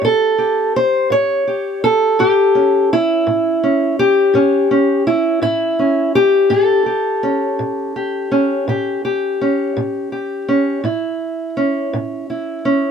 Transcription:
steel-string acoustic guitar
Already playing: C#4 G4
0.02 A2 A4
0.38 G4
0.76 C5
1.10 A2 C#5
1.47 G4
1.84 A4
2.19 A2 G4
2.55 C#4
2.93 E4
3.27 A2
3.63 C#4
3.99 G4
4.34 A2 C#4
4.71 C#4
5.07 E4
5.42 A2 E4
5.79 C#4
6.15 G4
6.50 A2 A4
6.86 G4
7.23 C#4
7.59 A2
7.96 G4
8.31 C#4
8.68 A2 G4
9.05 G4
9.41 C#4
9.77 A2
10.12 G4
10.48 C#4
10.84 A2 E4
11.57 C#4
11.93 A2
12.30 E4
12.65 C#4

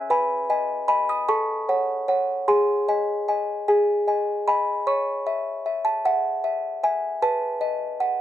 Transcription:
music box
0.10 B4 G#5 B5
0.50 D#5 G#5
0.88 D#5 G#5 B5
1.09 D#6
1.28 A4 A5 C#6
1.69 C#5 F#5
2.08 C#5 F#5
2.48 G#4 G#5 C6
2.88 D#5 G#5
3.28 D#5 G#5
3.68 G#4 G#5
4.08 D#5 G#5
4.48 D#5 G#5 B5
4.87 C#5 C#6
5.27 E5
5.66 E5
5.85 A5
6.05 E5 F#5
6.44 E5
6.83 E5 G#5
7.22 B4 A5
7.61 D#5
8.00 F#5

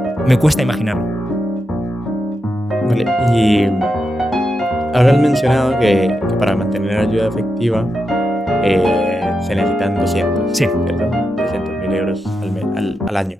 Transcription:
grand piano
Already playing: A#4 C#5
0.04 D#5
0.17 A#1 G4 A#4 C#5
0.54 G3 C#4 D#4
0.93 A#1
1.29 G3 C#4 D#4
1.69 A#1
2.05 G3 C#4 D#4
2.44 G#2
2.70 F#4 C5 D#5
2.81 G#3 C4 F#4
3.06 C5 F5
3.18 D#2
3.56 G#3 C4 F#4
3.81 C5 D#5 F#5
3.94 D#2
4.20 F#5
4.32 G#3 C4 F#4 G#5
4.59 C5 F5
4.71 D#2
4.96 F#5
5.08 G#3 C4 F#4 F5
5.33 D#5
5.45 D#2 A#4 C#5 G5
5.71 A#4 C#5 F5
5.84 G3 C#4 D#4
6.09 D#5
6.21 A#1 A#2 G4 A#4 C#5
6.59 G3 C#4 D#4
6.97 A#1
7.34 G3 C#4 D#4
7.73 A#1
7.95 D#5
8.08 G3 C#4 D#4 A#4 C#5 F5
8.46 A#1 D3 G#4 D5 F5
8.83 G#3 A#3 D4 D5 G#5
8.87 F5
9.22 F1 D5 G5
9.58 G#3 A#3 D4 G#4 D5 F5
9.96 F1 F2 G#4 D5 F5
10.21 F4 G#4 D5
10.35 G#3 A#3 D4
10.61 F4 G#4 D5
10.73 F1 F2
10.99 D#5
11.11 G#3 A#3 D4 F5
11.38 G4 A#4 D#5
11.49 D#2
11.86 G3 C#4 D#4
12.25 G#2
12.62 G#3 C4 F#4
13.00 D#2 G3

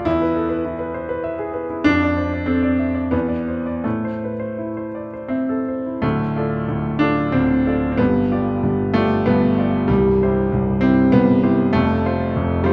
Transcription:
grand piano
0.05 E2 E4
0.22 B4
0.36 A4
0.49 B4
0.65 E4
0.79 B4
0.94 C5
1.09 B4
1.24 E5
1.39 G#4
1.54 B4
1.70 E4
1.84 F2 D4
2.03 D5
2.17 C5
2.33 D5
2.46 C4 A4
2.63 D5
2.79 E5
2.95 D5
3.11 E2 B3
3.29 D5
3.48 C5
3.66 D5
3.84 A2 A3
4.05 C5
4.24 B4
4.40 C5
4.58 E4
4.77 C5
4.95 D5
5.13 C5
5.28 C4 E5
5.49 A4
5.68 C5
5.86 E4
6.02 D1 D2 A3
6.36 F4 A4 D5
6.68 D1 D2
6.99 D4 F4 A4 D5
7.32 D1 D2 C4
7.67 F4 A4 D5
7.92 C4
7.98 G1 G2 B3
8.31 F4 G4 D5
8.63 G1 G2
8.94 A3 F4 G4 D5
9.26 G1 G2 B3
9.58 F4 G4 D5
9.88 C1 C2 G3
10.23 E4 G4 C5
10.52 C1 C2
10.81 C4 E4 G4 C5
11.12 C1 C2 B3
11.43 E4 G4 C5
11.73 F1 F2 A3
12.06 F4 C5
12.36 F1 F2
12.64 G3 F4 C5

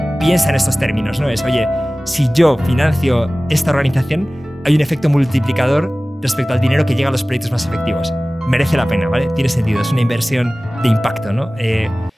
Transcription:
harp
Already playing: D2 G3 A3 E4 G4 A4 B4 D5 E5 F#5
0.00 D3
0.20 C2 E5 G5
0.39 G2
0.58 F#3
0.77 B3
0.97 E4
1.19 F#4
1.38 E4 C5 E5
1.57 B3
1.78 E4
1.98 F#4
2.18 B3
2.39 F#3
2.58 F1 F2 C5 F5
2.82 C3
3.04 G3
3.28 A3
3.51 D#4
3.74 G4
3.97 A4
4.21 G4
4.44 A4
4.69 G4
4.95 A3
5.21 G3
5.28 G2
5.32 A3 B3
5.39 E4 B5
5.43 B4
6.29 E5 E6
6.52 G2 A3
6.60 B3 E4
6.67 D5 D6
7.57 E2 G3
7.64 B3 E4
7.71 E5 E6
8.41 C5 C6
8.61 E2 G3
8.68 B3 E4
8.76 B4 B5
9.62 A2 G3
9.69 B3 C#4
9.75 C#5 C#6
10.44 F5 F6
10.63 A2 G3
10.71 B3 C#4
10.78 E5 E6
11.70 F2 G3
11.77 C4 D#4
11.84 A4 A5

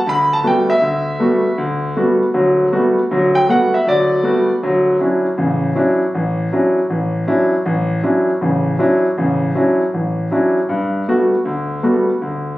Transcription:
grand piano
0.07 D2 B5
0.33 A5
0.44 G3 A3 B3 F#4 G5
0.70 E5
0.81 D2
1.20 G3 A3 B3 F#4
1.58 D2
1.97 G3 A3 B3 F#4
2.34 D2 F#3
2.72 G3 A3 B3 F#4
3.11 D2 F#3
3.35 G5
3.49 G3 A3 B3 F#4 F#5
3.74 E5
3.87 D2 F#3 D5
4.23 G3 A3 B3 F#4
4.63 D2 F#3
5.00 F#3 C#4 D4 E4
5.38 A1 C#3
5.75 F#3 C#4 D4 E4
6.15 A1
6.53 F#3 C#4 D4 E4
6.90 A1
7.27 F#3 C#4 D4 E4
7.66 A1
8.03 F#3 C#4 D4 E4
8.41 A1 C#3
8.79 F#3 C#4 D4 E4
9.18 A1 C#3
9.55 F#3 C#4 D4 E4
9.94 A1
10.31 F#3 C#4 D4 E4
10.69 G2
11.08 G3 A3 B3 F#4
11.45 D2
11.83 G3 A3 B3 F#4
12.22 D2

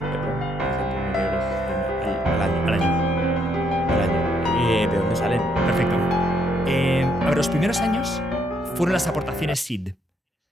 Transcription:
grand piano
Already playing: G1 G2 D3 G4 A4 B4 F5
0.04 B4
0.23 G4
0.41 F5
0.60 C2 C5
0.78 G4
0.96 G2
1.14 E5
1.33 C5
1.51 B4
1.69 C5
1.89 G4
2.07 E5
2.25 E1 E2 C5
2.46 G4
2.64 E3
2.81 C4 G5
2.99 C5
3.17 B4
3.22 C4
3.36 C5
3.54 G4
3.71 G5
3.88 E1 E2 C5
4.08 G4
4.25 E3
4.45 A#5
4.64 C5
4.83 A#4
5.01 C5
5.20 G4
5.39 A#5
5.56 F1 F2 C5
5.75 F4
5.93 C3
6.11 G#5
6.29 C5
6.48 A#4
6.66 C5
6.83 F4
7.02 G#5
7.21 A#1 C#5
7.39 G4
7.58 A#2
7.76 G5
7.94 C#5
8.13 C5
8.31 B1 D5
8.51 G#4
8.69 B2
8.89 C2 C5
9.09 G4
9.30 G2
9.49 E5

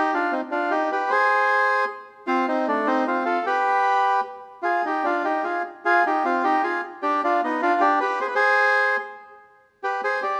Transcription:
bandoneon
Already playing: D#4 G4
0.14 D4 F4
0.32 C4 D#4
0.51 D4 F4
0.71 D#4 G4
0.92 G4 B4
1.10 G#4 C5
2.27 C4 F4
2.48 C4 D#4
2.68 A3 D4
2.87 C4 D#4
3.07 C4 F4
3.25 F4 A4
3.46 G4 B4
4.63 F4 G#4
4.85 D#4 G4
5.04 D4 F4
5.25 D#4 G4
5.44 F4 G#4
5.85 F4 G#4
6.06 D#4 G4
6.25 C4 F4
6.44 D#4 G4
6.63 F4 G#4
7.02 D4 G4
7.24 D4 F4
7.44 B3 D#4
7.62 D4 F4
7.81 D4 G4
8.00 G4 B4
8.21 G#4 C5
8.27 B4
8.35 G#4 C5
9.83 G4 B4
10.04 G#4 C5
10.22 G4 D5

